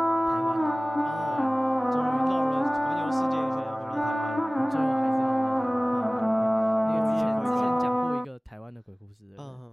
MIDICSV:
0, 0, Header, 1, 3, 480
1, 0, Start_track
1, 0, Key_signature, 0, "minor"
1, 0, Tempo, 843882
1, 772, Time_signature, 4, 2, 24, 8
1, 3172, Tempo, 894188
1, 4608, End_track
2, 0, Start_track
2, 0, Title_t, "Duduk"
2, 0, Program_c, 0, 69
2, 0, Note_on_c, 0, 64, 83
2, 300, Note_off_c, 0, 64, 0
2, 305, Note_on_c, 0, 62, 80
2, 522, Note_off_c, 0, 62, 0
2, 550, Note_on_c, 0, 62, 85
2, 790, Note_on_c, 0, 60, 84
2, 799, Note_off_c, 0, 62, 0
2, 1033, Note_on_c, 0, 59, 74
2, 1041, Note_off_c, 0, 60, 0
2, 1145, Note_on_c, 0, 60, 82
2, 1153, Note_off_c, 0, 59, 0
2, 1494, Note_on_c, 0, 62, 81
2, 1503, Note_off_c, 0, 60, 0
2, 1728, Note_off_c, 0, 62, 0
2, 1737, Note_on_c, 0, 60, 64
2, 2038, Note_off_c, 0, 60, 0
2, 2222, Note_on_c, 0, 62, 78
2, 2499, Note_on_c, 0, 64, 59
2, 2508, Note_off_c, 0, 62, 0
2, 2549, Note_on_c, 0, 62, 62
2, 2558, Note_off_c, 0, 64, 0
2, 2595, Note_on_c, 0, 60, 62
2, 2603, Note_off_c, 0, 62, 0
2, 2649, Note_on_c, 0, 62, 58
2, 2658, Note_off_c, 0, 60, 0
2, 2701, Note_on_c, 0, 60, 70
2, 2710, Note_off_c, 0, 62, 0
2, 3185, Note_on_c, 0, 59, 60
2, 3193, Note_off_c, 0, 60, 0
2, 3408, Note_on_c, 0, 57, 70
2, 3416, Note_off_c, 0, 59, 0
2, 3442, Note_on_c, 0, 59, 51
2, 3450, Note_off_c, 0, 57, 0
2, 3496, Note_on_c, 0, 57, 67
2, 3504, Note_off_c, 0, 59, 0
2, 4134, Note_off_c, 0, 57, 0
2, 4147, Note_on_c, 0, 59, 63
2, 4608, Note_off_c, 0, 59, 0
2, 4608, End_track
3, 0, Start_track
3, 0, Title_t, "Duduk"
3, 0, Program_c, 1, 69
3, 0, Note_on_c, 1, 45, 39
3, 4522, Note_off_c, 1, 45, 0
3, 4608, End_track
0, 0, End_of_file